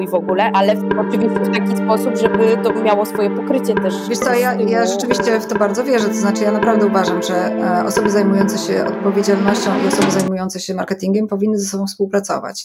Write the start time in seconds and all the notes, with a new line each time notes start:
Already playing: G3 D4 A4 A#4
0.29 cross-stick
0.91 cross-stick
1.36 cross-stick
2.25 cross-stick
2.34 cross-stick
2.70 cross-stick
3.15 cross-stick
3.77 cross-stick
4.22 cross-stick
4.31 A3
4.55 A4
4.65 E4
4.86 C5
5.11 cross-stick
5.20 cross-stick
5.55 cross-stick
6.00 cross-stick
6.63 cross-stick
7.08 cross-stick
7.16 riser
7.71 G4
7.97 cross-stick
8.05 cross-stick
8.41 cross-stick
8.86 cross-stick
9.48 cross-stick
9.66 cross-stick
9.93 cross-stick
10.01 G1 G3, snare, closed hi-hat, riser
10.19 closed hi-hat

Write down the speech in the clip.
i w ogóle, ale w, oczywiście w taki sposób, żeby to miało swoje pokrycie też. Wiesz co, ja, ja rzeczywiście w to bardzo wierzę, to znaczy ja naprawdę uważam, że e, osoby zajmujące się odpowiedzialnością i osoby zajmujące się marketingiem powinny ze sobą współpracować.